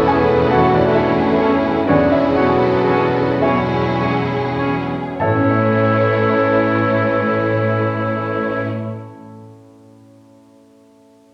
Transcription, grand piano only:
0, 0, Header, 1, 2, 480
1, 0, Start_track
1, 0, Key_signature, 3, "major"
1, 0, Tempo, 870827
1, 523, Tempo, 923077
1, 1003, Tempo, 1015228
1, 1483, Tempo, 1104972
1, 1963, Tempo, 1202405
1, 2444, Time_signature, 12, 3, 24, 8
1, 3403, Tempo, 1171875
1, 4935, End_track
2, 0, Start_track
2, 0, Title_t, "Grand piano"
2, 0, Program_c, 0, 0
2, 0, Control_c, 0, 64, 127
2, 0, Note_on_c, 0, 40, 67
2, 0, Note_on_c, 0, 52, 55
2, 0, Note_on_c, 0, 69, 51
2, 0, Note_on_c, 0, 71, 69
2, 0, Note_on_c, 0, 81, 64
2, 0, Note_on_c, 0, 83, 91
2, 42, Note_on_c, 0, 80, 77
2, 49, Note_on_c, 0, 68, 57
2, 50, Note_on_c, 0, 61, 48
2, 188, Note_off_c, 0, 52, 0
2, 263, Note_off_c, 0, 80, 0
2, 267, Note_off_c, 0, 68, 0
2, 280, Note_on_c, 0, 78, 71
2, 286, Note_on_c, 0, 66, 55
2, 295, Note_on_c, 0, 52, 58
2, 392, Note_off_c, 0, 78, 0
2, 395, Note_off_c, 0, 66, 0
2, 411, Note_on_c, 0, 62, 55
2, 411, Note_on_c, 0, 74, 67
2, 429, Note_off_c, 0, 61, 0
2, 520, Note_off_c, 0, 62, 0
2, 520, Note_off_c, 0, 74, 0
2, 520, Note_on_c, 0, 76, 66
2, 525, Note_on_c, 0, 64, 53
2, 531, Note_on_c, 0, 57, 51
2, 670, Note_off_c, 0, 52, 0
2, 765, Note_on_c, 0, 61, 48
2, 908, Note_off_c, 0, 57, 0
2, 980, Note_off_c, 0, 76, 0
2, 982, Note_off_c, 0, 40, 0
2, 983, Note_off_c, 0, 64, 0
2, 1004, Note_on_c, 0, 74, 72
2, 1006, Note_off_c, 0, 61, 0
2, 1009, Note_on_c, 0, 62, 54
2, 1012, Note_on_c, 0, 40, 61
2, 1014, Control_c, 0, 64, 0
2, 1015, Note_off_c, 0, 81, 0
2, 1015, Note_off_c, 0, 83, 0
2, 1017, Note_off_c, 0, 71, 0
2, 1018, Note_off_c, 0, 69, 0
2, 1095, Control_c, 0, 64, 127
2, 1111, Note_off_c, 0, 74, 0
2, 1113, Note_off_c, 0, 62, 0
2, 1119, Note_on_c, 0, 76, 60
2, 1128, Note_on_c, 0, 64, 41
2, 1229, Note_off_c, 0, 76, 0
2, 1233, Note_on_c, 0, 78, 60
2, 1234, Note_off_c, 0, 64, 0
2, 1239, Note_on_c, 0, 66, 51
2, 1245, Note_on_c, 0, 47, 42
2, 1489, Note_on_c, 0, 61, 45
2, 1627, Note_off_c, 0, 47, 0
2, 1698, Note_off_c, 0, 78, 0
2, 1701, Note_off_c, 0, 66, 0
2, 1714, Note_on_c, 0, 76, 59
2, 1720, Note_on_c, 0, 47, 43
2, 1721, Note_on_c, 0, 64, 44
2, 1866, Note_off_c, 0, 61, 0
2, 1970, Note_on_c, 0, 56, 39
2, 2105, Note_off_c, 0, 47, 0
2, 2212, Note_on_c, 0, 61, 41
2, 2352, Note_off_c, 0, 56, 0
2, 2427, Note_off_c, 0, 76, 0
2, 2430, Note_off_c, 0, 64, 0
2, 2433, Note_off_c, 0, 40, 0
2, 2444, Note_on_c, 0, 81, 58
2, 2449, Note_off_c, 0, 61, 0
2, 2449, Note_on_c, 0, 76, 39
2, 2450, Note_on_c, 0, 73, 43
2, 2454, Note_on_c, 0, 45, 39
2, 2457, Control_c, 0, 64, 0
2, 2481, Note_on_c, 0, 57, 39
2, 2509, Note_on_c, 0, 61, 36
2, 2536, Note_on_c, 0, 64, 35
2, 2560, Note_off_c, 0, 73, 0
2, 2566, Note_on_c, 0, 73, 39
2, 2570, Control_c, 0, 64, 127
2, 3829, Note_off_c, 0, 81, 0
2, 3833, Note_off_c, 0, 76, 0
2, 3838, Note_off_c, 0, 45, 0
2, 3866, Note_off_c, 0, 57, 0
2, 3894, Note_off_c, 0, 61, 0
2, 3922, Note_off_c, 0, 64, 0
2, 3954, Note_off_c, 0, 73, 0
2, 4935, End_track
0, 0, End_of_file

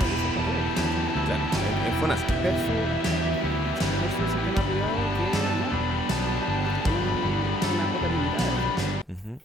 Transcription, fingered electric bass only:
0, 0, Header, 1, 2, 480
1, 0, Start_track
1, 0, Key_signature, 1, "minor"
1, 0, Tempo, 761421
1, 4, Time_signature, 3, 2, 24, 8
1, 5685, End_track
2, 0, Start_track
2, 0, Title_t, "Fingered electric bass"
2, 0, Program_c, 0, 33
2, 3, Note_on_c, 0, 28, 87
2, 180, Note_off_c, 0, 28, 0
2, 240, Note_on_c, 0, 28, 93
2, 419, Note_off_c, 0, 28, 0
2, 485, Note_on_c, 0, 40, 85
2, 661, Note_off_c, 0, 40, 0
2, 724, Note_on_c, 0, 38, 97
2, 901, Note_off_c, 0, 38, 0
2, 964, Note_on_c, 0, 31, 96
2, 1140, Note_off_c, 0, 31, 0
2, 1199, Note_on_c, 0, 28, 98
2, 1377, Note_off_c, 0, 28, 0
2, 1442, Note_on_c, 0, 28, 95
2, 1618, Note_off_c, 0, 28, 0
2, 1684, Note_on_c, 0, 28, 98
2, 1860, Note_off_c, 0, 28, 0
2, 1924, Note_on_c, 0, 40, 85
2, 2100, Note_off_c, 0, 40, 0
2, 2162, Note_on_c, 0, 38, 86
2, 2338, Note_off_c, 0, 38, 0
2, 2399, Note_on_c, 0, 31, 98
2, 2577, Note_off_c, 0, 31, 0
2, 2638, Note_on_c, 0, 33, 95
2, 2815, Note_off_c, 0, 33, 0
2, 2879, Note_on_c, 0, 31, 86
2, 3056, Note_off_c, 0, 31, 0
2, 3123, Note_on_c, 0, 31, 102
2, 3299, Note_off_c, 0, 31, 0
2, 3361, Note_on_c, 0, 43, 89
2, 3538, Note_off_c, 0, 43, 0
2, 3599, Note_on_c, 0, 28, 83
2, 3777, Note_off_c, 0, 28, 0
2, 3841, Note_on_c, 0, 35, 91
2, 4018, Note_off_c, 0, 35, 0
2, 4083, Note_on_c, 0, 31, 104
2, 4259, Note_off_c, 0, 31, 0
2, 4321, Note_on_c, 0, 31, 105
2, 4498, Note_off_c, 0, 31, 0
2, 4564, Note_on_c, 0, 31, 109
2, 4740, Note_off_c, 0, 31, 0
2, 4807, Note_on_c, 0, 43, 93
2, 4983, Note_off_c, 0, 43, 0
2, 5048, Note_on_c, 0, 28, 97
2, 5224, Note_off_c, 0, 28, 0
2, 5291, Note_on_c, 0, 35, 91
2, 5467, Note_off_c, 0, 35, 0
2, 5531, Note_on_c, 0, 31, 90
2, 5685, Note_off_c, 0, 31, 0
2, 5685, End_track
0, 0, End_of_file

